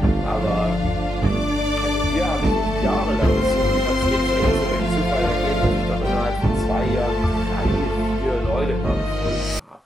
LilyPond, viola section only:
\new Staff \with { instrumentName = "Viola section" } { \time 4/4 \key f \mixolydian \tempo 4 = 75 << { d'1 | f'1 | f'2.~ f'8. r16 | } \\ { a8 g8 r8 a8 r4 a8 g8 | a8 g8 r8 a8 r4 a8 g8 | a8 g8 r8 a8 r4 a8 g8 | } >> }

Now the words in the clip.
Aber also hier habe ich echt jahrelang gesucht. Das hat sich jetzt echt so durch Zufall ergeben, dass ich doch innerhalb von zwei Jahren drei, vier Leute mal gefunden habe.